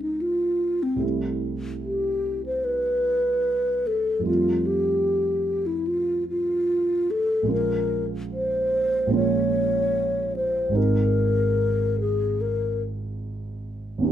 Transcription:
0.00 0.95 C#2 soft
0.00 0.96 F3 soft
0.00 0.97 G#3 soft
0.00 0.97 C4 soft
0.00 0.99 D#4 soft
0.00 0.23 D#4 soft
0.22 0.84 F4 soft
0.83 1.03 C4 soft
0.96 4.20 C2 soft
0.96 4.20 G3 soft
0.96 4.21 A3 soft
1.01 4.23 C4 soft
1.01 4.24 E4 soft
1.85 2.42 G4 soft
2.46 2.66 C5 soft
2.65 3.88 B4 medium
3.87 4.26 A4 soft
4.19 7.43 F2 soft
4.19 7.44 G3 soft
4.19 7.45 A3 soft
4.25 7.46 C4 soft
4.25 7.46 F4 soft
4.25 4.68 F4 soft
4.67 5.68 G4 soft
5.66 5.89 E4 soft
5.87 6.28 F4 soft
6.29 7.12 F4 soft
7.11 7.51 A4 medium
7.42 9.05 A#1 soft
7.42 9.06 G#3 soft
7.42 9.08 A#3 soft
7.48 9.09 C#4 soft
7.48 9.10 F4 soft
7.52 8.05 A#4 medium
8.33 9.10 C5 medium
9.07 10.69 A#1 soft
9.07 10.69 G#3 soft
9.07 10.70 A#3 soft
9.11 10.71 C#4 soft
9.11 10.72 F4 soft
9.16 10.34 C#5 medium
10.36 10.78 C5 medium
10.69 13.99 G#1 soft
10.69 14.00 G#3 soft
10.69 14.01 C4 soft
10.75 14.02 D#4 soft
10.75 14.03 G#4 soft
10.75 12.00 A#4 medium
12.01 12.43 G#4 medium
12.41 12.82 A#4 soft
13.98 14.11 D#2 soft
13.98 14.11 B3 soft
13.98 14.11 C#4 soft
14.03 14.11 D#4 soft
14.03 14.11 G4 soft

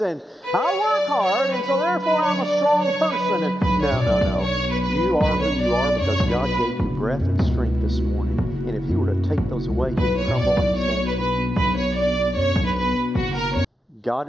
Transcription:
0.44 3.58 D3 medium
0.44 3.59 F#3 medium
0.44 3.59 D4 medium
0.44 0.62 B4 medium
0.44 3.59 B4 medium
0.64 0.82 C#5 medium
0.84 1.21 D5 medium
1.23 1.51 C#5 medium
1.53 1.62 B4 medium
1.63 1.81 B4 medium
2.03 2.21 B4 medium
2.23 2.41 C#5 medium
2.42 2.80 D5 medium
2.82 3.10 C#5 medium
3.12 3.21 B4 medium
3.22 3.40 B4 medium
3.62 3.93 B1 loud
3.62 13.11 B2 medium
3.62 6.76 B3 medium
3.62 6.76 D4 medium
3.62 13.11 F#4 medium
3.62 3.80 B4 medium
3.82 4.00 C#5 medium
3.91 4.08 B2 loud
4.01 4.39 D5 medium
4.06 4.20 B1 loud
4.21 5.17 B1 loud
4.41 4.69 C#5 loud
4.71 4.80 B4 medium
4.81 4.99 B4 medium
5.21 6.02 B1 loud
5.21 5.39 B4 medium
5.41 5.59 C#5 medium
5.60 5.98 D5 medium
6.00 6.19 F#2 loud
6.00 6.28 C#5 loud
6.20 6.58 B1 loud
6.30 6.39 B4 medium
6.40 6.58 B4 medium
6.79 7.21 F#1 loud
6.79 9.94 A#3 medium
6.79 9.94 E4 medium
7.19 7.38 F#2 loud
7.39 8.34 C#2 loud
8.38 8.90 F#1 loud
8.88 9.35 F#2 loud
9.38 9.69 F#1 loud
9.68 9.84 C#2 loud
9.83 9.97 F#1 loud
9.97 10.29 B1 loud
9.97 13.12 B3 medium
9.97 13.12 D4 medium
9.97 10.16 B4 medium
10.18 10.36 C#5 medium
10.27 10.44 B2 loud
10.37 10.74 D5 medium
10.42 10.56 B1 loud
10.57 11.52 B1 loud
10.77 11.05 C#5 loud
11.07 11.16 B4 medium
11.17 11.35 B4 medium
11.56 12.37 B1 loud
11.56 11.75 B4 medium
11.77 11.95 C#5 medium
11.96 12.34 D5 medium
12.36 12.55 F#2 loud
12.36 12.64 C#5 loud
12.56 12.94 B1 loud
12.65 12.75 B4 medium
12.76 12.94 B4 medium
13.15 13.56 F#1 loud
13.15 13.65 C#3 medium
13.15 13.65 A#3 medium
13.15 13.65 E4 medium
13.15 13.65 F#4 medium
13.15 13.34 F#4 medium
13.35 13.53 A#4 medium
13.55 13.65 F#2 loud
13.55 13.65 C#5 medium

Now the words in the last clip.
and I work hard, and so therefore I'm a strong person. And no, no, no. You are who you are because God gave you breath and strength this morning, and if He were to take those away, you'd crumble like a statue. God